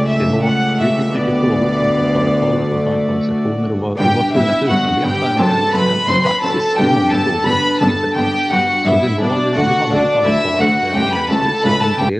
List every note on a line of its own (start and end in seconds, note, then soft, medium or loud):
0.00 1.10 C#2 medium
0.00 1.11 C#2 medium
0.00 1.10 A3 medium
0.00 1.09 G4 soft
0.00 2.57 G4 medium
0.07 0.42 E5 medium
0.07 0.43 E5 medium
0.42 0.78 F#5 medium
0.78 1.14 E5 medium
0.78 1.16 E5 medium
1.10 3.79 D2 medium
1.10 2.51 B3 soft
1.10 2.52 D4 soft
1.10 2.53 G4 soft
1.14 3.75 D2 soft
1.14 3.80 D2 medium
1.14 2.55 B3 medium
1.14 3.60 D5 medium
1.14 3.64 D5 medium
2.52 3.93 A3 soft
2.52 3.95 F#4 soft
2.57 3.79 A3 medium
2.57 3.77 F#4 medium
3.95 5.33 B3 medium
3.95 4.07 B3 medium
3.95 5.34 D4 medium
3.95 4.32 G5 loud
3.99 4.07 G1 medium
3.99 4.31 G2 medium
3.99 4.08 G2 medium
3.99 4.32 G4 medium
4.34 4.42 G1 medium
4.34 4.43 G2 medium
4.34 4.66 G2 medium
4.34 4.42 B3 medium
4.34 4.69 E4 medium
4.34 4.68 E5 loud
4.34 4.69 E5 medium
4.68 4.76 G1 medium
4.68 4.78 G2 medium
4.68 5.01 G2 medium
4.68 4.77 B3 medium
4.68 5.03 F#4 medium
4.68 5.03 F#5 loud
4.68 5.04 F#5 medium
5.03 5.12 G1 medium
5.03 5.36 G2 medium
5.03 5.12 G2 medium
5.03 5.12 B3 medium
5.03 5.38 G4 medium
5.03 5.39 G5 loud
5.03 5.39 G5 medium
5.35 6.72 C4 medium
5.35 5.46 C4 medium
5.35 6.73 D4 medium
5.35 5.73 A4 medium
5.35 5.74 A5 loud
5.39 5.47 F#1 medium
5.39 5.47 F#2 medium
5.39 5.70 F#2 medium
5.39 5.76 A5 medium
5.72 5.82 F#1 medium
5.72 6.05 F#2 medium
5.72 5.82 F#2 medium
5.72 5.81 C4 medium
5.72 6.08 B4 medium
5.72 6.08 B5 loud
5.72 6.09 B5 medium
6.07 6.15 F#1 medium
6.07 6.40 F#2 medium
6.07 6.16 F#2 medium
6.07 6.16 C4 medium
6.07 6.15 C5 loud
6.07 6.26 C6 loud
6.07 6.24 C6 loud
6.23 6.31 B4 medium
6.23 6.42 B5 medium
6.23 6.44 B5 loud
6.41 6.50 F#1 medium
6.41 6.51 F#2 medium
6.41 6.75 F#2 medium
6.41 6.50 C4 medium
6.41 6.77 A4 medium
6.41 6.78 A5 medium
6.41 6.78 A5 loud
6.74 6.85 G1 medium
6.74 9.50 B3 medium
6.74 6.85 B3 medium
6.74 9.51 D4 medium
6.74 7.12 G4 medium
6.74 7.11 G5 loud
6.74 7.12 G5 loud
6.78 6.86 G2 medium
6.78 7.10 G2 medium
7.10 7.20 G1 medium
7.10 7.44 G2 medium
7.10 7.21 G2 medium
7.10 7.20 B3 medium
7.10 7.47 A4 medium
7.10 7.44 A5 medium
7.10 7.46 A5 loud
7.45 7.54 G1 medium
7.45 7.78 G2 medium
7.45 7.55 G2 medium
7.45 7.54 B3 medium
7.45 7.82 B4 medium
7.45 7.80 B5 loud
7.45 7.81 B5 loud
7.80 7.89 G1 medium
7.80 8.13 G2 medium
7.80 7.90 G2 medium
7.80 7.89 B3 medium
7.80 8.16 A4 medium
7.80 8.15 A5 medium
7.80 8.16 A5 loud
8.15 8.23 G1 medium
8.15 8.48 G2 medium
8.15 8.24 G2 medium
8.15 8.24 B3 medium
8.15 8.51 G4 loud
8.15 8.50 G5 loud
8.15 8.52 G5 medium
8.50 8.58 G1 medium
8.50 8.83 G2 medium
8.50 8.59 G2 medium
8.50 8.59 B3 medium
8.50 8.86 F#4 medium
8.50 8.86 F#5 loud
8.50 8.88 F#5 medium
8.84 8.93 G1 medium
8.84 8.93 G2 medium
8.84 9.17 G2 medium
8.84 8.94 B3 medium
8.84 9.20 E4 medium
8.84 9.21 E5 loud
8.84 9.20 E5 medium
9.19 9.27 G1 medium
9.19 9.53 G2 medium
9.19 9.29 G2 medium
9.19 9.29 B3 medium
9.19 9.54 D4 medium
9.19 9.58 D5 medium
9.19 9.56 D5 loud
9.51 9.63 D2 medium
9.51 10.89 A3 medium
9.51 10.89 D4 medium
9.51 9.89 F#4 loud
9.56 9.87 D2 medium
9.56 9.64 D2 medium
9.56 9.65 A3 medium
9.56 9.91 F#5 loud
9.56 9.91 F#5 medium
9.88 9.98 D2 medium
9.88 10.22 D2 medium
9.88 9.99 D2 medium
9.88 9.99 A3 medium
9.88 10.24 D4 loud
9.88 10.26 D5 loud
9.93 10.24 D5 medium
10.24 10.33 D2 medium
10.24 10.56 D2 medium
10.24 10.33 D2 medium
10.24 10.33 A3 medium
10.24 10.59 E4 medium
10.24 10.62 E5 loud
10.24 10.60 E5 loud
10.58 10.67 D2 medium
10.58 10.91 D2 medium
10.58 10.68 D2 medium
10.58 10.68 A3 medium
10.58 10.94 F#4 medium
10.58 10.95 F#5 loud
10.58 10.96 F#5 medium
10.90 12.10 A3 medium
10.90 12.10 E4 medium
10.90 12.10 G4 medium
10.94 11.02 C#2 medium
10.94 11.03 C#2 medium
10.94 11.04 A3 medium
10.94 11.12 G4 loud
10.94 11.14 G5 medium
10.94 11.12 G5 loud
11.11 11.29 B4 medium
11.11 11.29 B5 medium
11.11 11.30 B5 loud
11.29 11.37 C#2 medium
11.29 11.38 C#2 medium
11.29 11.38 A3 medium
11.29 11.64 A4 medium
11.29 11.63 A5 medium
11.29 11.64 A5 loud
11.64 11.72 C#2 medium
11.64 11.73 A3 medium
11.64 11.82 B4 loud
11.64 11.82 B5 loud
11.80 11.99 A4 medium
11.80 12.00 A5 medium
11.80 11.99 A5 medium
11.98 12.06 C#2 medium
11.98 12.07 C#2 medium
11.98 12.07 A3 medium
11.98 12.10 G4 medium
11.98 12.10 G5 loud
11.98 12.10 G5 medium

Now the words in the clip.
det var, vi fick mycket frågor från, från företag och från branschorganisationer och var, och var tvungna att utarbeta en, en, en praxis i många frågor som inte fanns. Så det var ju, vi hade inte alla svar eh, inledningsvis utan det,